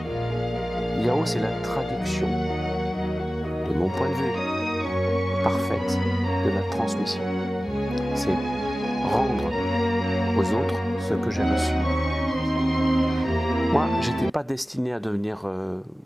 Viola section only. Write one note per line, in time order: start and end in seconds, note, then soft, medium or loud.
0.06 0.28 G#3 soft
0.06 0.28 F4 soft
0.30 0.54 A#3 soft
0.30 0.54 D4 soft
0.53 0.77 G#3 soft
0.53 0.77 F4 soft
0.77 1.02 A#3 soft
0.77 1.02 D4 soft
1.01 1.24 G#3 soft
1.01 1.24 F4 soft
1.27 1.51 A#3 soft
1.27 1.51 D4 soft
1.51 1.75 G#3 soft
1.51 1.75 F4 soft
1.75 1.99 A#3 soft
1.75 1.99 D4 soft
1.99 2.22 F#3 soft
1.99 2.22 D#4 soft
2.24 2.47 A#3 soft
2.24 2.47 F#4 soft
2.48 2.71 F#3 soft
2.48 2.71 D#4 soft
2.71 2.95 A#3 soft
2.71 2.94 F#4 soft
2.95 3.17 F#3 soft
2.95 3.17 D#4 soft
3.18 3.42 A#3 soft
3.18 3.42 F#4 soft
3.42 3.66 F#3 soft
3.42 3.66 D#4 soft
3.66 3.90 A#3 soft
3.66 3.90 F#4 soft
3.89 4.11 F#3 soft
3.89 4.11 C#4 soft
4.12 4.36 A#3 soft
4.36 4.60 F#3 soft
4.36 4.60 C#4 soft
4.60 4.84 A#3 soft
4.84 5.06 F#3 soft
4.84 5.06 C#4 soft
5.08 5.32 A#3 soft
5.31 5.55 F#3 soft
5.31 5.55 C#4 soft
5.55 5.79 A#3 soft
5.78 6.00 F#3 soft
5.78 6.00 C#4 soft
6.02 6.25 A#3 soft
6.25 6.48 F#3 soft
6.25 6.48 C#4 soft
6.48 6.72 A#3 soft
6.71 6.93 F#3 soft
6.71 6.93 C#4 soft
6.94 7.19 A#3 soft
7.18 7.42 F#3 soft
7.18 7.42 C#4 soft
7.43 7.66 A#3 soft
7.66 7.88 G#3 medium
7.66 7.88 C#4 medium
7.88 8.12 B3 soft
8.12 8.35 G#3 soft
8.12 8.36 C#4 soft
8.35 8.59 B3 soft
8.59 8.81 G#3 soft
8.59 8.81 C#4 soft
8.82 9.06 B3 soft
9.04 9.28 G#3 soft
9.04 9.28 C#4 soft
9.28 9.52 B3 soft
9.52 9.74 F#3 medium
9.52 9.74 C#4 medium
9.75 9.99 A#3 soft
9.99 10.22 F#3 soft
9.99 10.22 C#4 soft
10.22 10.45 A#3 soft
10.45 10.67 F#3 medium
10.45 10.67 C#4 soft
10.68 10.91 A#3 soft
10.91 11.14 F#3 medium
10.91 11.14 C#4 soft
11.14 11.37 A#3 soft
11.37 11.58 C4 medium
11.37 11.59 D#4 medium
11.60 11.83 C4 soft
11.60 11.83 D#4 soft
11.84 12.08 C4 soft
11.84 12.08 D#4 soft
12.09 12.32 C4 medium
12.09 12.31 D#4 soft
12.33 12.54 C4 soft
12.33 12.54 D#4 soft
12.55 12.78 C4 soft
12.55 12.78 D#4 soft
12.79 13.02 C4 medium
12.79 13.01 D#4 soft
13.03 13.26 C4 soft
13.03 13.26 D#4 soft
13.27 13.49 A#3 medium
13.27 13.49 G4 medium
13.50 13.74 C4 soft
13.50 13.74 E4 soft
13.74 13.98 A#3 soft
13.74 13.98 G4 soft
13.99 14.23 C4 medium
13.99 14.23 E4 medium
14.22 14.30 A#3 soft
14.22 14.30 G4 soft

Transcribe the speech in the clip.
Yao, c'est la traduction, de mon point de vue, parfaite de la transmission. C'est rendre aux autres ce que j'ai reçu. Oui. Moi, je n'étais pas destiné à devenir euh,